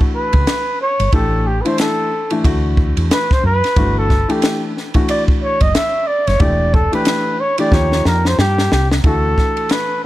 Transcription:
0.00 0.55 E3 medium
0.00 0.55 A3 medium
0.00 0.56 D4 medium
0.00 0.59 F#4 medium
0.00 kick medium
0.16 0.77 B4 loud
0.33 0.46 C#2 loud
0.33 kick medium
0.33 ride medium
0.47 snare loud
0.47 hi-hat pedal soft
0.47 ride medium
0.81 1.11 C#5 loud
1.00 1.12 G1 medium
1.00 ride medium
1.12 1.60 A1 loud
1.12 1.47 E3 medium
1.12 1.47 A3 medium
1.12 1.47 D4 medium
1.12 1.47 G4 medium
1.12 1.48 A4 loud
1.12 kick loud
1.12 ride medium
1.47 1.63 G4 medium
1.61 2.08 E3 medium
1.61 2.08 A3 medium
1.61 1.68 B4 medium
1.65 2.08 D4 medium
1.65 2.08 E4 medium
1.65 1.79 C5 medium
1.65 ride medium
1.78 2.41 A4 medium
1.78 snare medium
1.78 hi-hat pedal medium
1.78 ride medium
2.30 2.43 E3 medium
2.30 2.43 A3 medium
2.30 2.44 D4 medium
2.30 2.45 E4 medium
2.30 ride medium
2.44 2.92 D2 loud
2.44 3.51 E3 medium
2.44 3.51 A3 medium
2.44 3.52 D4 medium
2.44 3.52 F#4 medium
2.44 kick medium
2.44 ride medium
2.77 kick loud
2.97 3.09 E2 medium
2.97 ride medium
3.11 3.34 B4 loud
3.11 snare loud
3.11 hi-hat pedal medium
3.11 ride medium
3.31 3.45 C5 loud
3.31 kick loud
3.31 snare soft
3.44 3.61 F#2 medium
3.44 3.94 B4 loud
3.64 snare soft
3.64 ride medium
3.76 4.24 G1 loud
3.76 4.10 E3 medium
3.76 4.10 A3 medium
3.76 4.11 D4 medium
3.76 4.11 F#4 medium
3.76 kick loud
3.76 ride medium
3.98 4.33 A4 medium
4.10 kick medium
4.10 snare soft
4.28 4.71 E3 medium
4.28 4.71 A3 medium
4.28 4.72 D4 medium
4.28 4.63 G4 medium
4.28 4.72 A4 medium
4.28 ride medium
4.42 snare loud
4.42 hi-hat pedal soft
4.42 ride medium
4.77 snare soft
4.94 5.83 E3 medium
4.94 5.83 A3 medium
4.94 5.83 D4 medium
4.94 5.83 F#4 medium
4.94 kick medium
4.94 ride medium
5.09 5.24 D5 loud
5.09 ride medium
5.28 kick medium
5.43 5.63 C#5 loud
5.60 5.73 F#1 loud
5.60 5.76 D#5 loud
5.60 kick medium
5.60 ride medium
5.75 6.09 E5 loud
5.75 snare loud
5.75 hi-hat pedal medium
5.75 ride medium
6.07 6.29 D5 loud
6.27 6.39 F#1 medium
6.27 6.42 C#5 loud
6.27 snare soft
6.27 ride medium
6.39 6.87 E1 medium
6.39 6.74 E3 medium
6.39 6.74 A3 medium
6.39 6.74 D4 medium
6.39 6.74 G4 medium
6.39 6.76 D5 loud
6.39 kick loud
6.39 ride medium
6.74 6.93 A4 loud
6.74 kick medium
6.92 7.35 E3 medium
6.92 7.35 A3 medium
6.92 7.35 D4 medium
6.92 7.36 G4 medium
6.92 7.42 B4 medium
6.92 ride medium
7.05 snare loud
7.05 hi-hat pedal medium
7.05 ride medium
7.41 7.59 C#5 medium
7.58 7.72 E3 medium
7.58 7.72 A3 medium
7.58 7.72 D4 medium
7.58 7.71 G4 medium
7.58 7.75 D5 medium
7.58 ride medium
7.71 8.02 D#2 loud
7.71 8.79 F3 medium
7.71 8.79 A#3 medium
7.71 8.79 D#4 medium
7.71 8.79 G4 medium
7.71 8.06 C#5 loud
7.71 kick medium
7.71 snare medium
7.92 snare medium
8.05 8.35 F2 loud
8.05 8.29 A#4 medium
8.05 snare medium
8.25 8.39 C5 medium
8.25 snare medium
8.39 8.68 G2 medium
8.39 8.70 G4 loud
8.39 snare loud
8.58 snare medium
8.72 9.01 C2 medium
8.72 8.88 G4 medium
8.72 snare loud
8.91 snare loud
9.04 9.34 D2 loud
9.04 9.96 E3 medium
9.04 9.96 A3 medium
9.04 9.96 D4 medium
9.04 9.96 F#4 medium
9.04 9.73 A4 loud
9.04 kick loud
9.04 ride medium
9.38 kick medium
9.38 snare soft
9.57 ride soft
9.69 10.03 B4 loud
9.69 snare medium
9.69 hi-hat pedal soft
9.69 ride medium

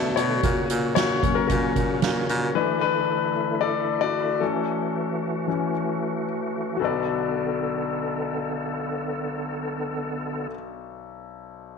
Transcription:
0.00 0.12 B2 medium
0.00 0.41 B2 medium
0.00 0.41 D3 medium
0.00 0.45 D3 soft
0.00 0.41 A3 medium
0.00 0.44 A3 soft
0.00 0.45 C#4 medium
0.00 0.45 D4 medium
0.00 0.18 F#4 medium
0.00 0.13 A4 medium
0.00 0.45 B4 medium
0.00 0.45 D5 medium
0.00 0.12 E5 medium
0.16 0.39 B2 loud
0.16 0.93 F#4 medium
0.16 0.94 C#5 medium
0.16 closed hi-hat medium
0.43 0.65 A#2 medium
0.43 2.54 C#3 medium
0.43 2.54 A#3 medium
0.43 2.54 F#4 medium
0.43 kick medium
0.43 closed hi-hat medium
0.70 0.92 A#2 medium
0.70 closed hi-hat medium
0.95 1.18 A#2 medium
0.95 1.34 F#4 medium
0.95 1.37 C#5 medium
0.95 snare loud
0.95 closed hi-hat medium
1.23 2.52 F#3 medium
1.23 2.52 A#3 soft
1.23 1.36 C#4 soft
1.23 kick medium
1.23 closed hi-hat medium
1.35 1.48 C#4 soft
1.35 1.46 A#4 medium
1.48 1.71 A#2 medium
1.48 2.25 C#4 soft
1.48 2.24 A#4 medium
1.48 kick medium
1.48 closed hi-hat medium
1.76 1.98 A#2 medium
1.76 kick medium
1.76 closed hi-hat medium
2.02 2.24 A#2 medium
2.02 snare medium
2.02 closed hi-hat medium
2.29 2.51 A#2 loud
2.29 closed hi-hat medium
2.55 4.40 D3 soft
2.55 3.31 E3 soft
2.55 3.31 A3 soft
2.55 6.77 A3 soft
2.55 2.81 D4 medium
2.55 4.40 E4 medium
2.55 2.80 B4 medium
2.81 3.58 D4 medium
2.81 3.64 B4 medium
3.61 3.99 A4 medium
3.61 3.99 D5 medium
4.01 4.39 F#4 medium
4.01 4.42 D5 loud
4.40 5.46 E3 soft
4.40 6.78 E3 medium
4.40 5.46 A3 soft
4.40 5.47 C#4 soft
4.40 6.78 F#4 medium
4.40 6.23 A4 medium
5.47 5.71 E3 soft
5.47 5.72 A3 soft
5.47 5.72 C#4 soft
6.77 10.48 B1 medium
6.77 10.48 D3 soft
6.77 10.47 B3 soft
6.77 10.45 F#4 medium
6.77 10.47 A4 medium
6.77 10.47 A4 soft
6.82 10.50 B4 medium
6.82 10.52 D5 medium

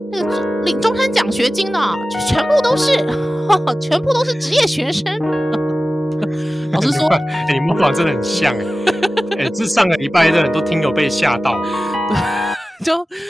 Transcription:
0.00 0.19 G#3 medium
0.00 0.20 D#4 medium
0.00 0.21 F#4 medium
0.00 0.23 A#4 medium
0.00 0.24 B4 medium
0.00 0.25 C#5 medium
0.21 2.69 G#3 medium
0.21 2.70 D#4 medium
0.25 2.71 F#4 medium
0.25 2.72 A#4 medium
0.30 2.74 B4 medium
0.30 2.75 C#5 medium
1.94 2.12 A#5 medium
2.15 2.33 F#5 medium
2.35 2.73 D#5 medium
2.70 5.19 D#3 medium
2.70 5.20 D#4 medium
2.76 5.22 F#4 medium
2.76 5.23 A#4 medium
2.82 5.25 C#5 medium
5.20 7.69 D#3 medium
5.20 7.70 D#4 medium
5.26 7.72 F#4 medium
5.26 7.73 A#4 medium
5.33 7.75 C#5 medium
6.92 7.31 F#5 medium
7.34 7.73 A#5 medium
7.70 10.19 G#3 medium
7.70 10.20 D#4 medium
7.74 10.21 F#4 medium
7.74 10.22 A#4 medium
7.79 10.23 B4 medium
7.79 10.25 C#5 medium
10.21 12.55 G#3 medium
10.21 12.55 D#4 medium
10.26 12.55 F#4 medium
10.26 12.55 A#4 medium
10.31 12.55 B4 medium
10.31 11.52 D#5 medium
11.53 11.72 B5 medium
11.53 11.71 D#6 medium
11.73 11.92 A#5 medium
11.73 11.92 C#6 medium
11.94 12.13 G#5 medium
11.94 12.13 B5 medium
12.15 12.34 F#5 medium
12.15 12.34 A#5 medium
12.37 12.55 G#5 medium

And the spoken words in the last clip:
那个领终身奖学金的，全部都是，呵呵全部都是职业学生。老师说，哎、欸，你模仿真的很像哎，哎、欸，这上个礼拜的很多听友被吓到。对。就